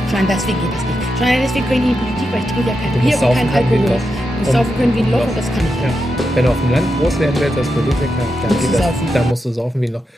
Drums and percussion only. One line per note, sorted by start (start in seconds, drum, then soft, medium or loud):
5.60 kick loud
5.60 open hi-hat medium
5.89 open hi-hat soft
6.18 snare loud
6.18 open hi-hat medium
6.46 kick medium
6.46 open hi-hat medium
6.76 open hi-hat medium
7.05 kick medium
7.05 open hi-hat medium
7.35 snare loud
7.35 open hi-hat medium
7.64 open hi-hat soft
7.91 kick loud
7.91 open hi-hat medium
8.20 open hi-hat medium
8.49 snare loud
8.49 open hi-hat medium
8.78 kick medium
8.78 open hi-hat medium
9.07 open hi-hat medium